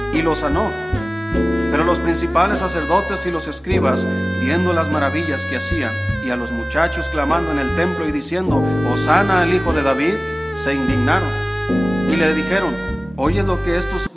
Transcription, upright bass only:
0.00 0.48 G#1 medium
0.51 0.89 D#2 medium
0.92 1.29 G#2 medium
1.32 3.67 C#2 medium
3.70 5.67 F#2 medium
5.71 6.06 G2 medium
6.09 7.64 C#2 medium
7.68 8.05 F2 soft
8.08 8.45 E2 medium
8.49 9.64 A1 medium
9.67 10.83 D#2 medium
10.88 12.85 G#1 medium
12.88 13.24 D2 medium
13.26 14.07 G1 medium

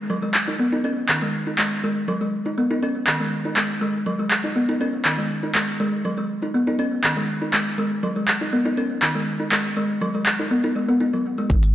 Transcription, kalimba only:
0.10 0.21 F#3 medium
0.23 0.29 G#3 medium
0.48 0.59 D#4 medium
0.59 0.71 B3 medium
0.72 0.84 D#4 medium
0.84 0.96 C#4 medium
1.09 1.21 D#3 medium
1.22 1.28 G#3 medium
1.47 1.58 D#4 medium
1.59 1.70 G#3 medium
1.84 1.90 G#3 medium
2.08 2.20 F#3 loud
2.21 2.27 G#3 medium
2.46 2.57 D#4 medium
2.58 2.69 B3 medium
2.71 2.82 D#4 medium
2.83 2.94 C#4 medium
3.08 3.19 D#3 medium
3.20 3.27 G#3 medium
3.45 3.56 D#4 medium
3.57 3.68 G#3 medium
3.81 3.88 G#3 medium
4.06 4.18 F#3 medium
4.19 4.26 G#3 medium
4.44 4.55 D#4 medium
4.56 4.67 B3 medium
4.69 4.80 D#4 medium
4.81 4.92 C#4 medium
5.05 5.17 D#3 medium
5.18 5.25 G#3 medium
5.43 5.54 D#4 medium
5.55 5.67 G#3 medium
5.80 5.87 G#3 medium
6.05 6.16 F#3 medium
6.17 6.24 G#3 medium
6.42 6.54 D#4 medium
6.54 6.66 B3 medium
6.67 6.78 D#4 loud
6.79 6.91 C#4 medium
7.04 7.16 D#3 medium
7.17 7.23 G#3 medium
7.42 7.53 D#4 medium
7.53 7.65 G#3 medium
7.78 7.85 G#3 medium
8.03 8.15 F#3 medium
8.16 8.22 G#3 medium
8.41 8.52 D#4 medium
8.53 8.64 B3 medium
8.66 8.77 D#4 medium
8.77 8.89 C#4 medium
9.02 9.14 D#3 medium
9.15 9.22 G#3 medium
9.40 9.51 D#4 medium
9.52 9.63 G#3 medium
9.77 9.84 G#3 medium
10.01 10.13 F#3 loud
10.15 10.21 G#3 medium
10.39 10.50 D#4 medium
10.51 10.63 B3 medium
10.64 10.75 D#4 loud
10.76 10.88 G#3 medium
10.89 10.95 B3 medium
11.00 11.12 D#4 medium
11.13 11.20 F#3 medium
11.38 11.49 G#3 medium
11.50 11.62 G#3 medium

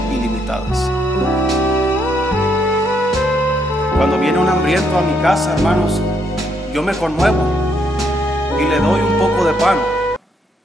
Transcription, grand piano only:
0.00 0.67 F3 soft
0.00 0.67 A3 soft
0.00 0.68 B3 soft
0.00 0.68 D4 soft
0.00 0.69 E5 soft
1.15 3.92 G3 medium
1.21 3.95 C4 medium
1.21 3.96 D4 medium
1.27 3.98 E4 medium
3.91 5.55 F#3 medium
3.91 5.56 A3 soft
3.91 5.57 C#4 soft
3.96 5.57 D#4 soft
3.96 5.58 F#4 medium
5.54 7.15 E3 soft
5.54 7.17 G#3 soft
5.54 7.18 C4 soft
5.54 7.17 D#4 soft
5.59 7.19 F#4 medium
7.17 10.16 B2 soft
7.17 10.16 E3 soft
7.17 8.48 C#4 soft
7.17 8.50 D#4 soft
7.17 8.51 G#4 medium
8.50 10.16 C#4 soft
8.50 10.16 D#4 soft
8.50 10.16 G#4 soft

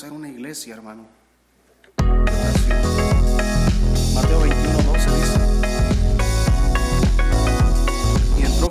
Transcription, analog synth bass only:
1.99 2.38 E1 medium
2.43 2.53 B1 medium
2.83 3.07 E1 medium
3.11 3.24 E1 medium
3.55 3.77 E1 medium
3.83 4.20 E1 loud
4.23 4.62 E1 loud
4.67 4.77 B1 medium
5.07 5.31 E1 medium
5.35 5.48 E1 medium
5.79 6.08 E1 medium
6.07 6.44 A1 medium
6.47 6.87 A1 medium
6.91 7.01 E1 medium
7.32 7.55 A1 medium
7.60 7.72 A1 medium
8.03 8.26 A1 medium
8.31 8.68 A1 loud

